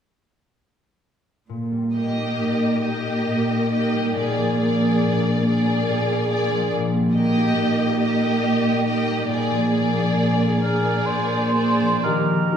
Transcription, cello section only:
0, 0, Header, 1, 2, 480
1, 0, Start_track
1, 0, Key_signature, -3, "major"
1, 0, Tempo, 916031
1, 783, Time_signature, 3, 2, 24, 8
1, 1259, Tempo, 878477
1, 2219, Tempo, 852273
1, 4139, Tempo, 870827
1, 5579, Tempo, 896861
1, 6059, Tempo, 977199
1, 6790, End_track
2, 0, Start_track
2, 0, Title_t, "Cello section"
2, 0, Program_c, 0, 48
2, 782, Note_on_c, 0, 46, 32
2, 1203, Note_off_c, 0, 46, 0
2, 1255, Note_on_c, 0, 46, 29
2, 1680, Note_off_c, 0, 46, 0
2, 1739, Note_on_c, 0, 46, 33
2, 2162, Note_off_c, 0, 46, 0
2, 2219, Note_on_c, 0, 46, 36
2, 2650, Note_off_c, 0, 46, 0
2, 2707, Note_on_c, 0, 46, 34
2, 3130, Note_off_c, 0, 46, 0
2, 3193, Note_on_c, 0, 46, 41
2, 3607, Note_off_c, 0, 46, 0
2, 3662, Note_on_c, 0, 46, 42
2, 4083, Note_off_c, 0, 46, 0
2, 4138, Note_on_c, 0, 46, 37
2, 4558, Note_off_c, 0, 46, 0
2, 4614, Note_on_c, 0, 46, 38
2, 5034, Note_off_c, 0, 46, 0
2, 5093, Note_on_c, 0, 46, 37
2, 5522, Note_off_c, 0, 46, 0
2, 5571, Note_on_c, 0, 46, 34
2, 5997, Note_off_c, 0, 46, 0
2, 6058, Note_on_c, 0, 46, 33
2, 6480, Note_off_c, 0, 46, 0
2, 6790, End_track
0, 0, End_of_file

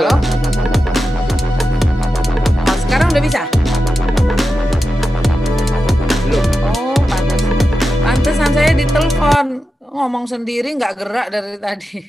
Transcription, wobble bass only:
0, 0, Header, 1, 2, 480
1, 0, Start_track
1, 0, Tempo, 428571
1, 115, Time_signature, 4, 2, 24, 8
1, 10473, End_track
2, 0, Start_track
2, 0, Title_t, "Wobble bass"
2, 0, Program_c, 0, 39
2, 112, Note_on_c, 0, 28, 103
2, 1541, Note_off_c, 0, 28, 0
2, 1552, Note_on_c, 0, 28, 97
2, 2981, Note_off_c, 0, 28, 0
2, 2995, Note_on_c, 0, 26, 87
2, 3219, Note_off_c, 0, 26, 0
2, 3235, Note_on_c, 0, 28, 90
2, 3702, Note_off_c, 0, 28, 0
2, 3954, Note_on_c, 0, 28, 101
2, 5382, Note_off_c, 0, 28, 0
2, 5394, Note_on_c, 0, 28, 101
2, 6822, Note_off_c, 0, 28, 0
2, 6837, Note_on_c, 0, 26, 87
2, 7060, Note_off_c, 0, 26, 0
2, 7072, Note_on_c, 0, 28, 85
2, 7541, Note_off_c, 0, 28, 0
2, 7796, Note_on_c, 0, 28, 99
2, 9223, Note_off_c, 0, 28, 0
2, 9233, Note_on_c, 0, 28, 97
2, 10473, Note_off_c, 0, 28, 0
2, 10473, End_track
0, 0, End_of_file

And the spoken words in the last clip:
Halo? Oh, sekarang udah bisa? Belum. Oh, pantas. Pantesan saya ditelepon ngomong sendiri nggak gerak dari tadi.